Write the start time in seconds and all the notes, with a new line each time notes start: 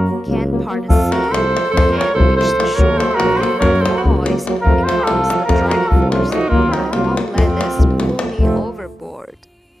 Already playing: F#4 A#4
0.09 F#3 A#3
0.27 C#2 F#3 A#3
0.51 F#3 A#3
0.70 F#3 A#3
0.89 F2 F3 A3 F4 A4, davul low
1.11 F3 A3 F#4 A#4, davul high
1.24 davul high
1.29 C2 A3 A4 C5
1.34 F3, davul high
1.54 F3 A3, davul high
1.71 F2 A3 A4 C5
1.76 F3, davul high, davul low
1.89 A#4, davul high
1.96 F3 A3 C#5
2.01 davul high
2.14 C2 A3 A4 C5
2.18 F3, davul low
2.30 davul high
2.36 F3 A3 A4 C5
2.41 davul high
2.59 F3 A3, davul high
2.70 A#4, davul high
2.75 D#2 F#3 A#3 C#5, davul low
2.97 A#3 A4 C5, davul high
3.01 F#3
3.11 A#4, davul high
3.17 A#1 F#4, davul high
3.21 F#3 A#3
3.37 C5
3.41 F#3 A#3 A4, davul high
3.58 F#2 A#3 A#4 C#5, davul high, davul low
3.65 F#3
3.75 davul high
3.81 A#3 A4 C5
3.86 F#3, davul high
3.97 F#4 A4 C5
4.04 C#2 F#3 A#3, davul low
4.16 davul high
4.26 F#3 A#3, davul high
4.47 F#3 A#3, davul high
4.57 davul high
4.61 F2 F4 A#4
4.65 F3 A3, davul low
4.84 A3 A4 C5
4.89 F3, davul high
4.99 davul high
5.04 A3 F4 A4, davul high
5.09 C2 F3
5.28 A3, davul high
5.33 F3
5.44 A3 F4 A#4
5.49 F2 F3, davul high, davul low
5.61 davul high
5.68 A3 F#4 A#4, davul high
5.75 F3
5.87 A3 F4 A4
5.91 C2 F3, davul low
6.02 davul high
6.10 A3 C#4 F4, davul high
6.16 F3
6.29 A3 D#4 F#4, davul high
6.35 F3
6.41 davul high
6.48 D#2 A#3 F4, davul low
6.54 F#3
6.62 davul high
6.69 C4 D#4
6.73 F#3 A#3, davul high
6.84 davul high
6.91 C2 A#3 F4, davul high
6.96 F#3
7.04 davul high
7.15 F#3 A#3, davul high
7.28 davul high
7.33 F2 A3 C4 F4
7.38 F3, davul high, davul low
7.50 davul high
7.58 F3 A3, davul high
7.77 C2 F3 A3, davul low
7.91 davul high
7.99 F3 A3, davul high
8.09 davul high
8.18 F3 A3, davul high
8.29 davul high
8.38 F1 F3 A3 C4, davul low